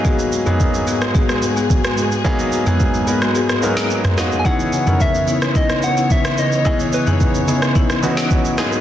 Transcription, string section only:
X:1
M:4/4
L:1/8
Q:1/4=109
K:C#dor
V:1 name="String section"
[G,,G,FG]8- | [G,,G,FG]8 | [C,E,B,c]8- | [C,E,B,c]6- [C,E,B,c] [G,,G,FG] |]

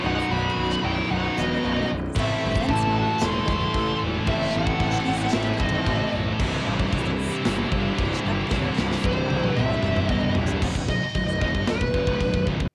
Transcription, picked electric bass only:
X:1
M:4/4
L:1/16
Q:1/4=113
K:none
V:1 name="Picked electric bass" clef=bass
B,,,,2 B,,,,2 B,,,,2 B,,,,2 B,,,,2 E,,,2 B,,,,2 B,,,,2 | A,,,2 G,,,2 A,,,4 E,,,2 E,,,2 A,,,2 E,,,2 | A,,,2 A,,,2 A,,,2 A,,,2 A,,,2 ^D,,,2 A,,,2 B,,,,2 | C,,,2 A,,,2 C,,,4 G,,,2 G,,,2 C,,,2 G,,,2 |
C,,,2 C,,,2 C,,,2 C,,,2 C,,,2 E,,,2 C,,,2 ^A,,,2 | B,,,, B,,,, B,,,, z B,,,,2 E,,, G,,, B,,,, B,,,, ^F,,, C,,, B,,,, B,,,, B,,,, B,,,, |]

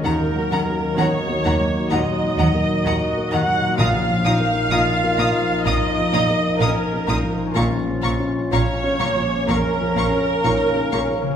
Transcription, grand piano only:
X:1
M:4/4
L:1/8
Q:1/4=63
K:Bbphr
V:1 name="Grand piano" clef=bass
(3E,, G, B, (3E B, G, (3B,, G, B, (3E B, G, | (3B,,, F, B, (3E B, F, (3F,, F, B, (3E B, F, | (3B,,, F, D (3F D F, (3F,, F, D (3F D F, |]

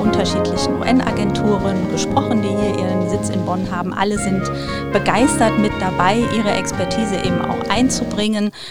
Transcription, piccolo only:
X:1
M:2/4
L:1/8
Q:1/4=117
K:Bbdor
V:1 name="Piccolo"
z4 | z4 | z4 | z4 |
f' e' d' c' | b d' b2 | c' b g2- | g3 z |]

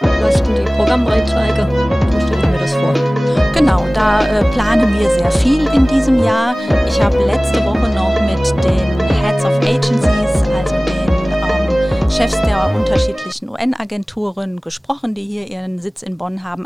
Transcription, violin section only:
X:1
M:4/4
L:1/8
Q:1/4=144
K:C#m
V:1 name="Violin section"
d c B e2 d e2 | B c d e d c B B | d c ^B d2 c d2 | ^B c d e d B2 d |
d c B e2 d e2 | B c d e d c B B | d c ^B d2 c d2 | ^B c d e d B2 d |]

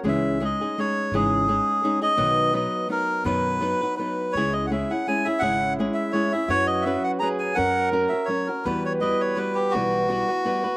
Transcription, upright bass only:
X:1
M:3/4
L:1/8
Q:"Swing" 1/4=167
K:C#dor
V:1 name="Upright bass" clef=bass
C,,4 z2 | G,,,4 z2 | B,,,4 z2 | F,,4 z2 |
C,,4 z2 | G,,,4 z2 | F,,4 z2 | F,,4 z2 |
E,,4 z2 | B,,,4 z2 |]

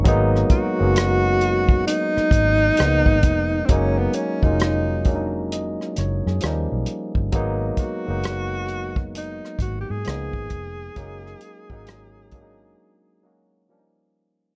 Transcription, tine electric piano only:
X:1
M:4/4
L:1/16
Q:"Swing 16ths" 1/4=66
K:G#dor
V:1 name="Tine electric piano"
z16 | z8 d2 c G2 z3 | z16 | z16 |]
V:2 name="Tine electric piano"
[F,G,A,B,D]2 z [F,G,A,B,C]6- [F,G,A,B,C] z2 [E,G,A,B,D]3 z | [F,G,A,CD]2 z [F,G,A,CE]2 z [F,G,A,C=D^D]3 z3 [E,=G,A,CD]3 z | [F,G,A,B,D]2 z [F,G,A,B,D]6- [F,G,A,B,D] z2 [E,G,A,B,D]3 z | [F,G,A,CD]2 z [F,G,A,CD]2 z [F,G,A,C=D^D]3 z [F,G,A,CF]2 [E,=G,A,C=D^D]3 z |]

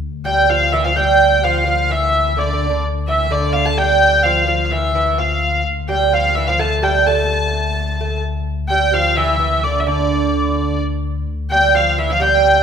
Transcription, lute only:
X:1
M:3/4
L:1/16
Q:1/4=128
K:Dm
V:1 name="Lute" clef=bass
z2 G,2 F,2 E, F, G,4 | F,2 F,2 E,4 (3D,2 D,2 D,2 | z2 E,2 D,3 A, G,4 | F,2 F,2 E,2 E,2 F,4 |
z2 G,2 F,2 E, F, A,2 G,2 | A,8 A,2 z2 | z2 G,2 F,2 E,2 E,2 D,2 | D,8 z4 |
z2 G,2 F,2 E, F, G,4 |]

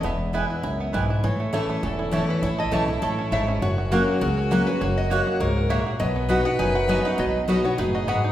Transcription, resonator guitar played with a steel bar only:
X:1
M:4/4
L:1/16
Q:"Swing" 1/4=202
K:Alyd
V:1 name="Resonator guitar played with a steel bar"
e12- e2 z2 | c4 A4 A4 z2 B2 | c2 d6 c4 e3 z | c4 ^A4 A4 z2 B2 |
c2 d6 c4 e3 z | d4 f2 f2 g2 f2 g2 f2 | d6 c2 B2 d2 f3 z |]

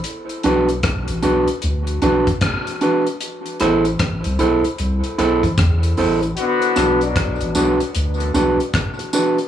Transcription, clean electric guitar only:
X:1
M:4/4
L:1/16
Q:"Swing 16ths" 1/4=76
K:Bphr
V:1 name="Clean electric guitar"
z2 [DFB] z3 [DFB] z3 [DFB] z3 [DFB] z | z2 [EAc] z3 [EAc] z3 [EAc] z3 [EAc] z | z2 [DFB] z3 [DFB] z3 [DFB] z3 [DFB] z |]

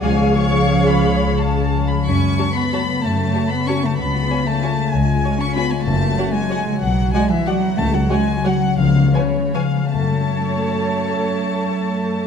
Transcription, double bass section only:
X:1
M:3/4
L:1/8
Q:1/4=182
K:F#m
V:1 name="Double bass section" clef=bass
C,,6- | C,,4- C,, z | F,,2 z4 | F,,2 z4 |
C,,2 z4 | C,,2 z4 | F,,,2 z4 | B,,,2 z4 |
C,,2 z4 | C,,2 z4 | F,,6- | F,,6 |]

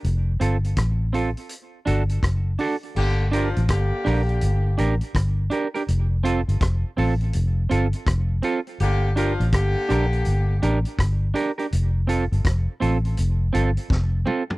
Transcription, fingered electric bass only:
X:1
M:4/4
L:1/16
Q:"Swing 16ths" 1/4=82
K:Gm
V:1 name="Fingered electric bass" clef=bass
F,,,2 G,,,2 A,,,3 z3 G,,,2 ^F,,,2 z2 | G,,,3 A,,, G,,, z B,,,2 G,,,2 A,,, z G,,,2 z2 | F,,,3 G,,, F,,, z A,,,2 F,,,2 G,,, z F,,,2 z2 | G,,,3 A,,, G,,, z B,,,2 G,,,2 A,,, z G,,,2 z2 |
F,,,3 G,,, F,,, z A,,,2 F,,,2 G,,, z F,,,2 z2 |]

